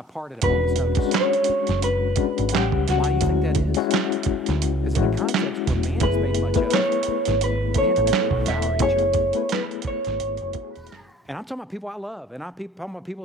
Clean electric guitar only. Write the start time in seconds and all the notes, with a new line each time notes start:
0.44 B4
1.14 C#5
1.84 B4
2.54 G4
2.90 F#4
6.03 B4
6.74 C#5
7.44 B4
7.78 C#5
8.48 E5
8.82 C#5
9.52 B4
9.87 C#5